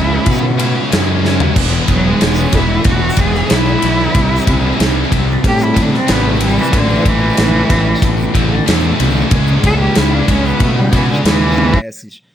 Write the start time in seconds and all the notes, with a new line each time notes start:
Already playing: C#2 C#3 G#3 C#4 E4
0.11 muted distorted electric guitar stroke
0.26 B2 C#3 G#3 C#4, kick, ride
0.58 C#3 G#3 C#4 E4, ride
0.75 muted distorted electric guitar stroke
0.89 F#2 C#3 G#3 C#4 E4, ride
0.93 snare
1.22 C#3 G#3 C#4 E4, snare
1.38 C#4 E4, floor tom
1.42 G#3
1.54 E1 E2 B2 E3 G#3 B3 E4, kick, crash
1.58 E3
1.88 E1 F#3, kick, ride
2.04 G#3 B3 E4
2.09 G#3
2.20 E1 E3 G#3 B3 E4, snare, ride
2.35 G#3 B3 C#4 E4
2.52 E1 E3 G#3 B3 E4, kick, ride
2.70 muted distorted electric guitar stroke
2.84 E1 E2 B2 E3 F#4, kick, ride
3.17 E1 E3 G#3 B3 E4 G#4, kick, ride
3.34 muted distorted electric guitar stroke, snare
3.48 B1 E3 G#3 B3 E4, snare, ride
3.82 B1 E3 G#3 B3 E4, ride
3.97 G#3 B3 E4
4.13 C2 C3 E3 G3 C4 E4, kick, ride
4.47 C2, kick, ride
4.62 G3 C4 E4
4.77 C2 C3 E3 G3 C4 E4, snare, ride
4.93 G3 C4 E4
5.09 C2 E3 G3 C4 E4, kick, ride
5.27 muted distorted electric guitar stroke
5.43 A2 C3 G3 C4 G4, kick, ride
5.63 E4
5.74 E3 G3 C4 E4, kick, ride
5.81 D4
5.92 C4, muted distorted electric guitar stroke, snare
6.07 G#1 C3 E3 G3 B3 C4 E4, snare, ride
6.27 A3
6.40 E3 G3 C4 E4, ride
6.56 E3 G3 C4 E4
6.72 A1 A2 E3 A3 C4 E4, kick, ride
6.77 D3
7.05 A1 E3, kick, ride
7.21 A3 C4 E4
7.37 A1 A2 E3 A3 C4 E4, snare, ride
7.53 A3 C4 E4
7.69 A1 E3 A3 C4 E4, kick, ride
7.86 muted distorted electric guitar stroke
8.02 A1 A2 E3 A3, kick, ride
8.34 A1 E3 A3 C4 E4, kick, ride
8.51 muted distorted electric guitar stroke
8.66 E2 A2 E3 A3 C4 E4, snare, ride
8.99 C2 E3 A3 C4 E4, ride
9.14 A3 C4 E4
9.30 C#2 C#3 G#3 C#4, kick, ride
9.34 E4
9.63 C#2 A4, kick, ride
9.79 G#3 C#4 E4 G4
9.95 C#2 C#3 G#3 C#4 E4, snare, ride
10.12 G#3 C#4 D4 E4
10.28 C#2 C#3 G#3 C#4 E4, kick, ride
10.45 B3, muted distorted electric guitar stroke
10.60 B2 C#3 G#3 A3 C#4, kick, ride
10.79 G3
10.92 C#3 E3 G#3 C#4 E4, kick, ride
11.10 D3, muted distorted electric guitar stroke
11.25 D#2 C#3 E3 G#3 C#4 E4, snare, ride
11.57 C#3 G#3 C#4 E4, high tom
11.73 G#3 C#4 E4, kick